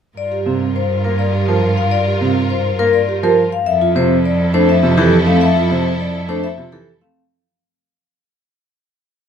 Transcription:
0.17 cello G2, violin section F4 A#4, vibraphone D5
0.32 vibraphone G4
0.46 grand piano C3, vibraphone C4
0.76 vibraphone C5
1.04 grand piano A#3, vibraphone A#4
1.19 vibraphone D5
1.34 vibraphone G4
1.48 grand piano F3, vibraphone A#4
1.77 vibraphone F5
1.91 vibraphone D5
2.07 vibraphone G4
2.21 grand piano C3, vibraphone C4
2.50 vibraphone C5
2.79 grand piano A#3, vibraphone A#4
2.94 vibraphone D5
3.09 vibraphone G4
3.23 grand piano F3, vibraphone A#4
3.52 vibraphone F5
3.66 cello F2, violin section E4 A4, vibraphone E5
3.81 vibraphone F4
3.96 grand piano C3, vibraphone C4 C5
4.26 vibraphone D5
4.54 grand piano A3, vibraphone D4 C5
4.69 vibraphone E5
4.83 grand piano C3, vibraphone F4
4.98 grand piano E3, vibraphone G4 A4
5.26 grand piano A3, vibraphone C4 F5
5.41 vibraphone E5
5.56 vibraphone F4
5.71 grand piano C3, vibraphone C4 C5
6.00 vibraphone D5
6.29 grand piano A3, vibraphone D4 C5
6.44 vibraphone E5
6.58 grand piano C3, vibraphone F4
6.72 grand piano E3, vibraphone G4 A4
7.01 grand piano A3, vibraphone C4 F5

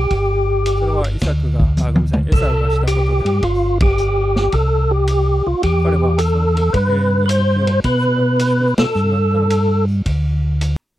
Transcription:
Already playing: tonewheel organ G4
0.10 tonewheel organ G1, kick, ride
0.66 hi-hat pedal, ride
1.04 ride
1.21 tonewheel organ D2, kick, snare, ride
1.60 kick
1.77 hi-hat pedal, high tom
1.95 high tom
2.13 mid tom
2.32 tonewheel organ C2 A4, kick, crash
2.87 tonewheel organ G4, hi-hat pedal, ride
3.25 tonewheel organ G2, ride
3.42 tonewheel organ G1 F4, kick, ride
3.80 tonewheel organ G4, kick, ride
3.97 hi-hat pedal
4.36 snare
4.52 tonewheel organ C2 A4, kick, ride
4.91 tonewheel organ G4
5.07 hi-hat pedal, ride
5.46 tonewheel organ C2 F4
5.63 tonewheel organ E2 G4, kick, ride
6.18 tonewheel organ A4, hi-hat pedal, ride
6.57 ride
6.73 tonewheel organ G2 B4, kick, ride
7.26 tonewheel organ B4 C5, hi-hat pedal, ride
7.67 ride
7.84 tonewheel organ B2 B4, kick, ride
8.39 hi-hat pedal, ride
8.78 tonewheel organ B2 A4, snare, ride
8.95 tonewheel organ G2
9.50 hi-hat pedal, ride
10.06 tonewheel organ D2, kick, ride
10.61 hi-hat pedal, ride

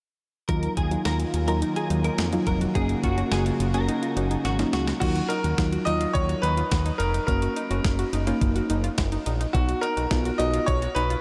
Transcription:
0.49 analog synth bass D#2, analog synth pad D#3 F#3 A#3 F4, synth pluck F#3 D#4 F4, synth arpeggio sound D#4, clean electric guitar A#4, kick, closed hi-hat
0.63 closed hi-hat
0.77 analog synth bass D#2, synth arpeggio sound F4, clean electric guitar G#4, kick, closed hi-hat
0.91 synth pluck F#3 D#4 F4, synth arpeggio sound F#4, closed hi-hat
1.05 analog synth bass D#2, clean electric guitar A#4, snare, closed hi-hat
1.20 synth arpeggio sound F4, closed hi-hat
1.34 analog synth bass D#2, synth arpeggio sound F4, closed hi-hat
1.48 synth pluck F#3 D#4 F4, clean electric guitar A#4, closed hi-hat
1.62 synth arpeggio sound D#4, closed hi-hat
1.76 synth arpeggio sound F4, clean electric guitar G#4, closed hi-hat
1.90 analog synth bass D#2, synth pluck F#3 D#4 F4, synth arpeggio sound D#4, closed hi-hat
2.04 synth arpeggio sound D#4, clean electric guitar A#4, closed hi-hat
2.18 analog synth bass F2, snare, closed hi-hat
2.33 synth pluck F#3 D#4 F4, synth arpeggio sound F4, closed hi-hat
2.47 analog synth bass F1, synth arpeggio sound F#4, clean electric guitar A#4, kick, closed hi-hat
2.61 synth arpeggio sound F#4, closed hi-hat
2.75 analog synth bass F#1, analog synth pad C#3 F#4, synth pluck A#3 C#4 F#4, synth arpeggio sound D#4, clean electric guitar G#4, kick, closed hi-hat
2.89 closed hi-hat
3.03 analog synth bass F#1, synth arpeggio sound F4, clean electric guitar F#4, kick, closed hi-hat
3.18 synth pluck A#3 C#4 F#4, synth arpeggio sound F#4, closed hi-hat
3.32 analog synth bass F#1, clean electric guitar G#4, snare, closed hi-hat
3.46 synth arpeggio sound F4, closed hi-hat
3.60 analog synth bass F#1, synth arpeggio sound F4, closed hi-hat
3.74 synth pluck A#3 C#4 F#4, clean electric guitar A#4, closed hi-hat
3.88 synth arpeggio sound D#4, closed hi-hat
4.02 synth arpeggio sound F4, closed hi-hat
4.17 analog synth bass F#1, synth pluck A#3 C#4 F#4, synth arpeggio sound D#4, closed hi-hat
4.31 synth arpeggio sound D#4, closed hi-hat
4.45 analog synth bass G#1, clean electric guitar F#4, snare, closed hi-hat
4.59 synth pluck A#3 C#4 D#4, synth arpeggio sound F4, snare, closed hi-hat
4.73 analog synth bass C#2, clean electric guitar F#4, synth arpeggio sound F#4, snare, closed hi-hat
4.87 synth arpeggio sound F#4, snare, closed hi-hat
5.00 analog synth bass D#2, synth pluck F#3 D#4 F4, grand piano F#4, kick, closed hi-hat, crash
5.16 synth arpeggio sound F#4, closed hi-hat
5.28 synth arpeggio sound D#4, grand piano A#4, closed hi-hat
5.44 analog synth bass D#2, synth arpeggio sound F#4, closed hi-hat
5.58 analog synth bass D#2, synth pluck F#3 D#4 F4, kick, snare, closed hi-hat
5.72 synth arpeggio sound F#4, closed hi-hat
5.85 analog synth bass D#2, synth pluck F#3 D#4 F4, synth arpeggio sound D#4, grand piano D#5, closed hi-hat
6.01 synth arpeggio sound F4, closed hi-hat
6.13 analog synth bass D#2, grand piano C#5, kick, closed hi-hat
6.29 synth arpeggio sound F#4, closed hi-hat
6.42 analog synth bass D#2, synth arpeggio sound D#4, grand piano B4, closed hi-hat
6.57 synth arpeggio sound F4, closed hi-hat
6.71 analog synth bass D#2, kick, snare, closed hi-hat
6.86 synth arpeggio sound D#4, closed hi-hat
6.98 analog synth bass F1, synth arpeggio sound D#4, grand piano A#4, closed hi-hat
7.14 synth arpeggio sound D#4, closed hi-hat
7.27 analog synth bass F#1, synth pluck A#3 C#4 F#4, grand piano A#4, kick, closed hi-hat
7.42 synth arpeggio sound F#4, closed hi-hat
7.56 synth arpeggio sound D#4, closed hi-hat
7.71 analog synth bass F#1, synth pluck A#3 C#4 F#4, synth arpeggio sound F#4, closed hi-hat
7.85 analog synth bass F#1, kick, snare, closed hi-hat
7.99 synth arpeggio sound F#4, closed hi-hat
8.13 analog synth bass F#1, synth arpeggio sound D#4, closed hi-hat
8.27 synth pluck A#3 C#4 D#4, synth arpeggio sound F4, closed hi-hat
8.41 analog synth bass F#1, kick, closed hi-hat
8.55 synth arpeggio sound F#4, closed hi-hat
8.70 analog synth bass F#1, synth arpeggio sound D#4, closed hi-hat
8.84 synth arpeggio sound F4, closed hi-hat
8.98 analog synth bass F#1, kick, snare, closed hi-hat
9.12 synth arpeggio sound D#4, closed hi-hat
9.26 analog synth bass A#1, synth arpeggio sound D#4, closed hi-hat
9.40 synth arpeggio sound D#4, closed hi-hat
9.53 analog synth bass B1, synth pluck B3 D#4 F#4, grand piano F#4, kick, closed hi-hat
9.69 synth arpeggio sound F#4, closed hi-hat
9.81 synth arpeggio sound D#4, grand piano A#4, closed hi-hat
9.97 analog synth bass B1, synth arpeggio sound F#4, closed hi-hat
10.11 analog synth bass B1, synth pluck B3 D#4 F4, kick, snare, closed hi-hat
10.25 synth arpeggio sound F#4, closed hi-hat
10.38 analog synth bass B1, synth pluck B3 D#4 F#4, synth arpeggio sound D#4, grand piano D#5, closed hi-hat
10.54 synth arpeggio sound F4, closed hi-hat
10.66 analog synth bass B1, grand piano C#5, kick, closed hi-hat
10.82 synth arpeggio sound F#4, closed hi-hat
10.95 analog synth bass B1, synth arpeggio sound D#4, grand piano B4, closed hi-hat
11.10 synth arpeggio sound F4, closed hi-hat

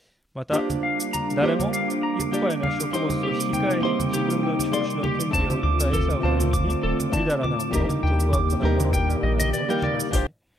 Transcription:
0.51 analog synth pad G3 A#3 D4, nylon-string guitar A#3 D4 F4 G4, clean electric guitar G4, synth texture D6, shaker
0.55 nylon-string guitar C5
0.70 high conga, shaker
0.83 clean electric guitar F5
1.00 shaker
1.13 clean electric guitar A#5, high conga, shaker
1.30 shaker
1.41 nylon-string guitar A#3 D4 F4 G4, clean electric guitar G4
1.46 nylon-string guitar C5
1.60 high conga, shaker
1.73 clean electric guitar F5, shaker
1.90 shaker
2.03 clean electric guitar A#5
2.20 high conga, shaker
2.32 nylon-string guitar A#3 D4 F4 G4 D5, clean electric guitar G4, shaker
2.50 shaker
2.63 clean electric guitar F5, high conga
2.80 shaker
2.91 analog synth pad C3 G3 A#3 D#4, nylon-string guitar A#3 C4 D#4 G4, clean electric guitar C6, shaker
2.95 nylon-string guitar C5
3.10 high conga, shaker
3.23 clean electric guitar G4
3.40 shaker
3.53 clean electric guitar G5, high conga, shaker
3.70 shaker
3.80 nylon-string guitar A#3 C4 D#4 G4, clean electric guitar C6
3.85 nylon-string guitar C5
4.00 high conga, shaker
4.13 clean electric guitar G4, shaker
4.30 shaker
4.43 clean electric guitar G5
4.59 high conga, shaker
4.72 nylon-string guitar A#3 C4 D#4 G4 D5, clean electric guitar C6, shaker
4.90 shaker
5.03 clean electric guitar G4, high conga
5.20 shaker
5.31 analog synth bass D2, analog synth pad D3 A3 C4 F4, nylon-string guitar A3 C4 D4 F4, clean electric guitar A5, kick, shaker
5.35 nylon-string guitar C5
5.50 high conga, shaker
5.63 analog synth bass D2, clean electric guitar D6
5.80 shaker
5.93 clean electric guitar A4, kick, high conga, shaker
6.10 shaker
6.21 analog synth bass D2, nylon-string guitar A3 C4 D4 F4, clean electric guitar A5
6.25 nylon-string guitar C5
6.40 high conga, shaker
6.53 clean electric guitar D6, kick, shaker
6.70 shaker
6.83 analog synth bass D1, clean electric guitar A4
7.00 high conga, shaker
7.12 nylon-string guitar A3 C4 D4 F4 D5, clean electric guitar A5, kick, shaker
7.30 shaker
7.43 clean electric guitar D6, high conga
7.60 shaker
7.71 analog synth bass D#2, analog synth pad D#3 A#3 G4, nylon-string guitar G3 A#3 D4 D#4, clean electric guitar G4, kick, shaker
7.75 nylon-string guitar A#4
7.89 high conga, shaker
8.03 analog synth bass D#2, clean electric guitar G5
8.20 shaker
8.33 clean electric guitar D6, kick, high conga, shaker
8.50 shaker
8.61 analog synth bass D#2, nylon-string guitar G3 A#3 D4 D#4, clean electric guitar G4
8.65 nylon-string guitar A#4
8.80 high conga, shaker
8.93 clean electric guitar G5, kick, shaker
9.10 shaker
9.23 analog synth bass A#1, clean electric guitar D#5
9.40 clean electric guitar D#5, high conga, shaker
9.53 clean electric guitar D5, shaker
9.69 nylon-string guitar G3 A#3 D#4 A#4, clean electric guitar G5, shaker
9.82 clean electric guitar D5, high conga
10.00 shaker
10.11 analog synth bass A#1, analog synth pad G3 A#3 D4, nylon-string guitar A#3 D4 F4 G4, clean electric guitar G4, kick, open hi-hat, shaker
10.15 nylon-string guitar C5

